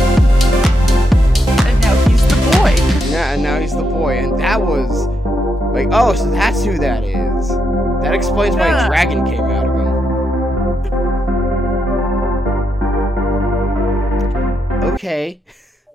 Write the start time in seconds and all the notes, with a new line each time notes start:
Already playing: F1 G3 C4 F4 C5 F5
0.17 F1 G3 C4 F4 C5 F5, kick
0.29 F1 G3 C4 F4 C5 F5
0.41 open hi-hat, ride
0.53 F1 G3 C4 F4 C5 D5
0.64 F2 G3 C4 F4 C5 A5, kick, clap
0.88 F1 G3 C4 F4 C5 A5, open hi-hat, ride
1.12 C2 G3 C4 E4 C5 E5, kick
1.35 open hi-hat, ride
1.47 C2 G3 C4 E4 C5 G5
1.59 C2 G3 C4 E4 C5 G5, kick, clap
1.83 C2 G3 C4 E4 C5 E5, open hi-hat, ride
2.06 C2 G3 C4 E4 C5 E5, kick
2.18 C2 G3 C4 E4 C5 E5, open hi-hat
2.30 snare, open hi-hat, ride
2.42 C2 G3 C4 E4 C5 D5
2.53 C2 G3 C4 E4 C5 A5, kick, snare, clap
2.65 snare
2.77 C2 G3 C4 E4 C5 A5, open hi-hat, ride
2.89 snare
3.01 F1 G3 C4 F4 C5 F5, crash
3.36 G3 C4 F4 C5 G5
3.48 G3 C4 F4 C5 G5
3.72 G3 C4 F4 C5 F5
3.95 G3 C4 F4 C5 F5
4.07 G3 C4 F4 C5 F5
4.31 G3 C4 F4 C5 D5
4.42 G3 C4 F4 C5 A5
4.66 G3 C4 F4 C5 A5
4.90 G1 G3 D4 F4 A#4 F5
5.25 G3 D4 F4 A#4 G5
5.37 G3 D4 F4 A#4 G5
5.61 G3 D4 F4 A#4 F5
5.84 G3 D4 F4 A#4 F5
5.96 G3 D4 F4 A#4 F5
6.20 G3 D4 F4 A#4 E5
6.31 G3 D4 F4 A#4 A5
6.55 G3 D4 F4 A#4 A5
6.79 F1 G3 C4 F4 C5 F5
7.14 G3 C4 F4 C5 G5
7.26 G3 C4 F4 C5 G5
7.49 G3 C4 F4 C5 F5
7.73 G3 C4 F4 C5 F5
7.85 G3 C4 F4 C5 F5
8.09 G3 C4 F4 C5 D5
8.20 G3 C4 F4 C5 A5
8.44 G3 C4 F4 C5 A5
8.68 C2 G3 C4 E4 C5 E5
9.03 G3 C4 E4 C5 G5
9.15 G3 C4 E4 C5 G5
9.38 G3 C4 E4 C5 E5
9.62 G3 C4 E4 C5 E5
9.74 G3 C4 E4 C5 E5
9.86 G3 C4 E4 C5 A5
10.09 G3 C4 E4 C5 A5
10.33 G3 C4 E4 C5 G5
10.57 F1 G3 C4 F4 C5 F5
10.92 G3 C4 F4 C5 G5
11.04 G3 C4 F4 C5 G5
11.28 G3 C4 F4 C5 F5
11.51 G3 C4 F4 C5 F5
11.63 G3 C4 F4 C5 F5
11.87 G3 C4 F4 C5 D5
11.98 G3 C4 F4 C5 A5
12.22 G3 C4 F4 C5 A5
12.46 G1 G3 D4 F4 A#4 F5
12.81 G3 D4 F4 A#4 G5
12.93 G3 D4 F4 A#4 G5
13.16 G3 D4 F4 A#4 F5
13.40 G3 D4 F4 A#4 F5
13.52 G3 D4 F4 A#4 F5
13.76 G3 D4 F4 A#4 E5
13.87 G3 D4 F4 A#4 A5
14.11 G3 D4 F4 A#4 A5
14.35 F1 G3 C4 F4 C5 F5
14.70 G3 C4 F4 C5 G5
14.82 G3 C4 F4 C5 G5